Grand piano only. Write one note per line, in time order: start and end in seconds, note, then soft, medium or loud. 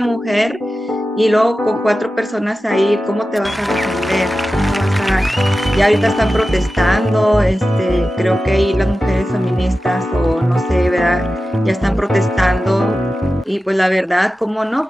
0.04 0.50 B3 medium
0.04 0.50 D4 medium
0.04 0.50 G4 medium
0.04 0.50 A4 medium
0.60 0.83 B3 medium
0.60 0.83 D4 medium
0.60 0.83 G4 medium
0.60 0.83 B4 medium
0.88 1.46 B3 medium
0.88 1.46 D4 medium
0.88 1.46 G4 medium
0.88 1.46 A4 loud
1.58 2.28 B3 medium
1.58 2.28 D4 medium
1.58 2.28 G4 medium
1.58 2.29 B4 loud
2.70 3.51 B3 medium
2.70 3.51 C#4 medium
2.70 3.51 E4 medium
2.70 3.51 A4 medium
3.68 4.03 B3 medium
3.68 4.03 C#4 medium
3.68 4.03 E4 medium
3.68 4.03 A4 medium
4.11 4.45 B3 medium
4.11 4.45 C#4 medium
4.11 4.45 E4 medium
4.11 4.45 A4 loud
4.52 5.22 B3 medium
4.52 5.22 D4 medium
4.52 5.22 G4 medium
4.52 5.22 A4 medium
5.36 5.94 B3 medium
5.36 5.94 D4 medium
5.36 5.94 G4 medium
5.36 5.94 B4 loud
6.07 6.64 B3 medium
6.07 6.64 D4 medium
6.07 6.64 G4 medium
6.07 6.65 A4 medium
6.77 7.46 B3 medium
6.77 7.46 C#4 medium
6.77 7.46 E4 medium
6.77 7.46 A4 medium
7.61 8.19 B3 medium
7.61 8.19 C#4 medium
7.61 8.19 E4 medium
7.61 8.19 B4 loud
8.31 8.89 B3 medium
8.31 8.89 C#4 medium
8.31 8.89 E4 medium
8.31 8.89 F#4 medium
9.01 9.70 B3 medium
9.01 9.70 D4 medium
9.01 9.70 F#4 medium
9.01 9.70 A4 loud
9.85 10.43 B3 medium
9.85 10.43 D4 medium
9.85 10.43 F#4 medium
9.85 10.43 A4 loud
10.55 10.96 B3 medium
10.55 10.97 D4 medium
10.55 10.97 F#4 medium
10.55 10.96 A4 medium
10.97 11.89 B3 medium
10.97 11.89 C#4 medium
10.97 11.90 E4 medium
10.97 11.90 A4 medium
12.09 12.67 B3 medium
12.09 12.67 C#4 medium
12.09 12.67 E4 medium
12.09 12.67 A4 loud
12.80 13.37 B3 medium
12.80 13.37 C#4 medium
12.80 13.37 E4 medium
12.80 13.37 B4 medium